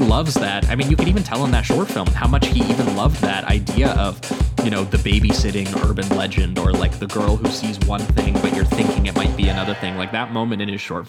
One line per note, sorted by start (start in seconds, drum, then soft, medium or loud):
0.01 snare soft
0.09 kick loud
0.09 closed hi-hat medium
0.26 closed hi-hat medium
0.36 snare loud
0.45 closed hi-hat medium
0.62 kick loud
0.62 closed hi-hat medium
0.81 snare soft
0.81 closed hi-hat medium
0.90 kick medium
0.98 snare loud
0.98 closed hi-hat medium
1.09 kick loud
1.17 closed hi-hat medium
1.35 closed hi-hat medium
1.44 snare soft
1.53 kick loud
1.53 closed hi-hat medium
1.70 snare loud
1.70 closed hi-hat medium
1.80 closed hi-hat soft
1.89 snare soft
1.89 closed hi-hat medium
2.06 kick loud
2.06 closed hi-hat loud
2.24 kick loud
2.24 closed hi-hat medium
2.34 kick medium
2.42 snare loud
2.42 closed hi-hat medium
2.52 kick loud
2.60 snare loud
2.60 closed hi-hat medium
2.69 snare loud
2.69 closed hi-hat medium
2.77 snare loud
2.77 closed hi-hat medium
2.87 snare loud
2.87 closed hi-hat medium
2.95 snare soft
2.95 closed hi-hat medium
3.05 kick medium
3.14 closed hi-hat medium
3.23 snare loud
3.33 closed hi-hat medium
3.50 kick loud
3.50 closed hi-hat medium
3.68 snare soft
3.68 closed hi-hat medium
3.77 kick loud
3.85 snare loud
3.85 closed hi-hat medium
3.96 kick loud
4.04 closed hi-hat medium
4.23 closed hi-hat medium
4.31 snare soft
4.40 kick loud
4.40 closed hi-hat medium
4.58 snare loud
4.58 closed hi-hat medium
4.67 closed hi-hat soft
4.76 snare soft
4.76 closed hi-hat medium
4.94 kick loud
4.94 closed hi-hat loud
5.12 kick loud
5.12 closed hi-hat medium
5.21 kick medium
5.29 snare loud
5.29 closed hi-hat medium
5.39 kick medium
5.48 closed hi-hat medium
5.57 closed hi-hat soft
5.65 closed hi-hat loud
5.75 snare soft
5.84 kick loud
5.84 closed hi-hat medium
6.02 closed hi-hat medium
6.11 snare loud
6.20 closed hi-hat medium
6.38 kick loud
6.38 closed hi-hat medium
6.56 snare soft
6.56 closed hi-hat medium
6.65 kick loud
6.74 snare loud
6.74 closed hi-hat loud
6.84 kick medium
6.92 closed hi-hat medium
7.09 closed hi-hat medium
7.19 snare soft
7.28 kick medium
7.28 closed hi-hat medium
7.45 snare loud
7.45 closed hi-hat medium
7.55 closed hi-hat soft
7.63 snare soft
7.63 closed hi-hat medium
7.81 kick loud
7.81 closed hi-hat medium
7.98 snare soft
7.98 closed hi-hat medium
8.09 kick medium
8.18 snare loud
8.18 closed hi-hat medium
8.26 kick medium
8.35 snare loud
8.35 closed hi-hat medium
8.44 snare loud
8.44 closed hi-hat medium
8.52 snare loud
8.52 closed hi-hat medium
8.62 kick medium
8.71 snare loud
8.71 closed hi-hat medium
8.80 snare medium
8.80 closed hi-hat medium
8.84 snare medium
8.84 closed hi-hat medium
8.88 snare loud
8.88 closed hi-hat medium
8.98 kick medium
9.06 closed hi-hat medium
9.16 snare loud
9.16 closed hi-hat medium
9.25 kick loud
9.25 snare medium
9.43 kick loud
9.43 crash medium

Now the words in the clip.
loves that. I mean you could even tell in that short film how much he even loved that idea of you know the babysitting urban legend or like the girl who sees one thing but you're thinking it might be another thing. Like that moment in his short